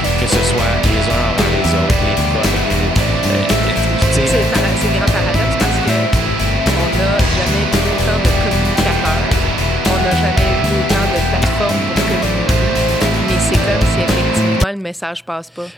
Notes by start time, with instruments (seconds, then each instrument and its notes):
Already playing: overdriven electric guitar E2 B2 E3 G3 B3 E4, twelve-string acoustic guitar G4 B4
0.03 fingered electric bass E1, overdriven electric guitar E3 G3 B3 E4, soft synth lead D5, closed hi-hat, tambourine
0.18 closed hi-hat
0.30 fingered electric bass E1, overdriven electric guitar E3 G3 B3 E4, twelve-string acoustic guitar A4, soft synth lead B4, snare, closed hi-hat, tambourine
0.44 closed hi-hat
0.58 fingered electric bass E1, twelve-string acoustic guitar G4, soft synth lead D5, closed hi-hat, tambourine
0.83 fingered electric bass E1, overdriven electric guitar E2 B2 E3 G3 B3 E4, twelve-string acoustic guitar B4, soft synth lead E5, kick, closed hi-hat, tambourine
1.10 fingered electric bass E1, overdriven electric guitar E3 G3 B3 E4, closed hi-hat
1.38 fingered electric bass E1, overdriven electric guitar E3 G3 B3 E4, twelve-string acoustic guitar G4, snare, closed hi-hat, tambourine
1.61 twelve-string acoustic guitar B4, soft synth lead E5, closed hi-hat
1.65 fingered electric bass E2, overdriven electric guitar E3 G3 B3 E4, tambourine
1.88 fingered electric bass E1, overdriven electric guitar E2 B2 E3 G3 B3, twelve-string acoustic guitar G4, soft synth lead D5, kick, closed hi-hat, tambourine
1.93 overdriven electric guitar E4
2.17 fingered electric bass D2, overdriven electric guitar E3 G3 B3 E4, closed hi-hat, tambourine
2.43 fingered electric bass G1, overdriven electric guitar E3 G3 B3 E4, twelve-string acoustic guitar A4, snare, closed hi-hat, tambourine
2.56 closed hi-hat
2.70 fingered electric bass E1, twelve-string acoustic guitar G4, closed hi-hat, tambourine
2.95 fingered electric bass A1, overdriven electric guitar A2 E3 A3 C4 E4, twelve-string acoustic guitar C5, soft synth lead D5, kick, closed hi-hat, tambourine
3.22 fingered electric bass G2, overdriven electric guitar A3 C4 E4, closed hi-hat
3.49 fingered electric bass A1, overdriven electric guitar E3 A3 C4 E4, twelve-string acoustic guitar A4, soft synth lead E5, snare, closed hi-hat, tambourine
3.63 closed hi-hat
3.76 fingered electric bass A1, overdriven electric guitar A3 C4 E4, twelve-string acoustic guitar C5, closed hi-hat, tambourine
4.01 fingered electric bass A1, overdriven electric guitar A2 E3 A3 C4 E4, twelve-string acoustic guitar G4, soft synth lead C5, kick, closed hi-hat, tambourine
4.28 fingered electric bass A1, overdriven electric guitar A3 C4 E4, closed hi-hat, tambourine
4.42 closed hi-hat
4.54 fingered electric bass A1, overdriven electric guitar E3 A3 C4 E4, twelve-string acoustic guitar A4, snare, closed hi-hat, tambourine
4.68 closed hi-hat
4.81 fingered electric bass A1, twelve-string acoustic guitar G4, closed hi-hat, tambourine
5.07 fingered electric bass A1, overdriven electric guitar A2 E3 A3 C4 E4, twelve-string acoustic guitar C5, soft synth lead D5, kick, closed hi-hat, tambourine
5.34 fingered electric bass A1, overdriven electric guitar A3 C4 E4, soft synth lead E5, kick, closed hi-hat, tambourine
5.60 fingered electric bass A1, overdriven electric guitar E3 A3 C4 E4, twelve-string acoustic guitar A4, soft synth lead F#5, snare, closed hi-hat, tambourine
5.87 fingered electric bass A2, overdriven electric guitar A3 C4 E4, twelve-string acoustic guitar C5, soft synth lead E5, closed hi-hat, tambourine
6.12 fingered electric bass A1, overdriven electric guitar A2 E3 A3 C4 E4, twelve-string acoustic guitar G4, kick, closed hi-hat, tambourine
6.39 fingered electric bass G1, overdriven electric guitar A3 C4 E4, closed hi-hat, tambourine
6.66 fingered electric bass C2, overdriven electric guitar E3 A3 C4, twelve-string acoustic guitar A4, snare, closed hi-hat, tambourine
6.70 overdriven electric guitar E4
6.80 closed hi-hat
6.92 fingered electric bass A1, twelve-string acoustic guitar G4, closed hi-hat, tambourine
7.19 fingered electric bass E1, overdriven electric guitar E2 B2 E3 G3 B3 E4, twelve-string acoustic guitar B4, kick, crash, tambourine
7.46 fingered electric bass D2, overdriven electric guitar E3 G3 B3 E4, closed hi-hat
7.72 fingered electric bass E1, overdriven electric guitar E3 G3 B3 E4, twelve-string acoustic guitar G4, soft synth lead D5, snare, closed hi-hat, tambourine
7.85 closed hi-hat
7.98 fingered electric bass E1, overdriven electric guitar E3 G3 B3 E4, twelve-string acoustic guitar B4, closed hi-hat, tambourine
8.22 fingered electric bass E1, overdriven electric guitar E2 B2 E3, twelve-string acoustic guitar G4, soft synth lead D5, kick, closed hi-hat, tambourine
8.27 overdriven electric guitar G3 B3 E4
8.51 fingered electric bass E1, overdriven electric guitar E3 G3 B3 E4, closed hi-hat, tambourine
8.65 closed hi-hat
8.75 fingered electric bass E1, overdriven electric guitar E3 G3 B3, soft synth lead G5, snare, closed hi-hat, tambourine
8.79 overdriven electric guitar E4, twelve-string acoustic guitar A4
8.92 closed hi-hat
9.05 fingered electric bass E1, twelve-string acoustic guitar G4, closed hi-hat, tambourine
9.31 fingered electric bass E1, overdriven electric guitar E2 B2 E3 G3 B3 E4, twelve-string acoustic guitar B4, kick, closed hi-hat, tambourine
9.58 fingered electric bass E1, overdriven electric guitar E3 G3 B3 E4, closed hi-hat
9.84 fingered electric bass E1, overdriven electric guitar E3 G3 B3 E4, twelve-string acoustic guitar G4, soft synth lead F#5, snare, closed hi-hat, tambourine
10.11 fingered electric bass E2, overdriven electric guitar E3 G3 B3 E4, twelve-string acoustic guitar B4, closed hi-hat, tambourine
10.36 fingered electric bass E1, overdriven electric guitar E2 B2 E3 G3 B3 E4, twelve-string acoustic guitar G4, soft synth lead E5, kick, closed hi-hat, tambourine
10.63 fingered electric bass D2, overdriven electric guitar E3 G3 B3 E4, closed hi-hat, tambourine
10.89 fingered electric bass G1, overdriven electric guitar E3 G3 B3 E4, twelve-string acoustic guitar A4, soft synth lead G5, snare, closed hi-hat, tambourine
11.02 closed hi-hat
11.16 fingered electric bass E1, twelve-string acoustic guitar G4, closed hi-hat, tambourine
11.42 fingered electric bass A1, overdriven electric guitar A2 E3 A3 C4 E4, twelve-string acoustic guitar C5, soft synth lead E5, kick, closed hi-hat, tambourine
11.47 overdriven electric guitar E4
11.68 fingered electric bass G2, overdriven electric guitar A3 C4 E4, closed hi-hat
11.95 fingered electric bass A1, overdriven electric guitar E3 A3 C4 E4, twelve-string acoustic guitar A4, snare, closed hi-hat, tambourine
12.10 closed hi-hat
12.22 fingered electric bass A1, overdriven electric guitar A3 C4 E4, twelve-string acoustic guitar C5, soft synth lead D5, closed hi-hat, tambourine
12.47 fingered electric bass A1, overdriven electric guitar A2 E3 A3 C4, twelve-string acoustic guitar G4, soft synth lead C5, kick, closed hi-hat, tambourine
12.51 overdriven electric guitar E4
12.75 fingered electric bass A1, overdriven electric guitar A3 C4 E4, closed hi-hat, tambourine
12.89 snare, closed hi-hat
13.00 fingered electric bass A1, overdriven electric guitar E3 A3 C4 E4, twelve-string acoustic guitar A4, soft synth lead E5, snare, closed hi-hat, tambourine
13.14 closed hi-hat
13.28 fingered electric bass A1, twelve-string acoustic guitar G4, closed hi-hat, tambourine
13.53 fingered electric bass A1, overdriven electric guitar A2, twelve-string acoustic guitar C5, soft synth lead D5, kick, closed hi-hat, tambourine
13.57 overdriven electric guitar A2 E3 A3 C4 E4
13.81 fingered electric bass A1, overdriven electric guitar A3 C4 E4, soft synth lead E5, kick, closed hi-hat, tambourine
14.08 fingered electric bass A1, overdriven electric guitar E3 A3 C4 E4, twelve-string acoustic guitar A4, soft synth lead C5, snare, closed hi-hat, tambourine
14.35 fingered electric bass A2, overdriven electric guitar A3 C4 E4, twelve-string acoustic guitar C5, closed hi-hat, tambourine
14.60 closed hi-hat